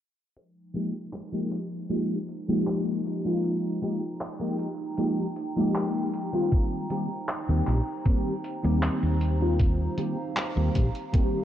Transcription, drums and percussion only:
0.36 closed hi-hat
0.75 closed hi-hat
1.13 clap, closed hi-hat
1.52 clap, closed hi-hat
1.90 closed hi-hat
2.29 closed hi-hat
2.67 clap, closed hi-hat
3.06 closed hi-hat
3.44 closed hi-hat
3.83 closed hi-hat
4.21 clap, closed hi-hat
4.59 closed hi-hat
4.98 closed hi-hat
5.36 closed hi-hat
5.75 clap, closed hi-hat
6.13 closed hi-hat
6.52 kick, closed hi-hat
6.90 closed hi-hat
7.29 clap, closed hi-hat
7.67 clap, closed hi-hat
8.06 kick, closed hi-hat
8.44 closed hi-hat
8.83 clap, closed hi-hat
9.21 closed hi-hat
9.60 kick, closed hi-hat
9.98 closed hi-hat
10.37 clap, closed hi-hat
10.75 kick, closed hi-hat
10.95 closed hi-hat
11.14 kick, closed hi-hat

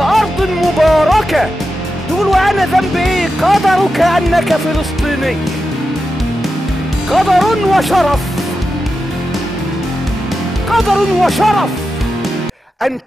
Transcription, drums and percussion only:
0.15 closed hi-hat
0.38 kick, closed hi-hat
0.63 snare, closed hi-hat
0.87 kick, closed hi-hat
1.12 kick, closed hi-hat
1.36 closed hi-hat
1.60 snare, closed hi-hat
1.85 closed hi-hat
1.98 snare
2.09 closed hi-hat
2.33 kick, closed hi-hat
2.58 snare
2.82 snare
2.93 snare
3.05 kick, crash
3.30 open hi-hat
3.54 snare, open hi-hat
3.78 open hi-hat
3.91 snare
4.02 open hi-hat
4.26 kick, open hi-hat
4.50 snare, open hi-hat
4.75 kick, open hi-hat
4.98 kick, open hi-hat
5.23 open hi-hat
5.47 snare, open hi-hat
5.72 open hi-hat
5.96 open hi-hat
6.20 kick, open hi-hat
6.44 snare, open hi-hat
6.69 kick, open hi-hat
6.93 kick, crash
7.17 open hi-hat
7.41 snare, open hi-hat
7.65 open hi-hat
7.90 open hi-hat
8.14 kick, open hi-hat
8.38 snare, open hi-hat
8.62 kick, open hi-hat
8.86 kick, open hi-hat
9.11 open hi-hat
9.34 snare, open hi-hat
9.59 open hi-hat
9.71 snare
9.83 open hi-hat
10.07 kick, open hi-hat
10.31 snare, open hi-hat
10.56 kick, open hi-hat
10.80 kick, crash
11.04 open hi-hat
11.29 snare, open hi-hat
11.53 open hi-hat
11.77 open hi-hat
12.01 kick, open hi-hat
12.24 snare, open hi-hat

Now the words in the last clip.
أرض مباركة. تقول وأنا ذنبي إيه قدرك أنك فلسطيني. قدر وشرف. قدر وشرف أن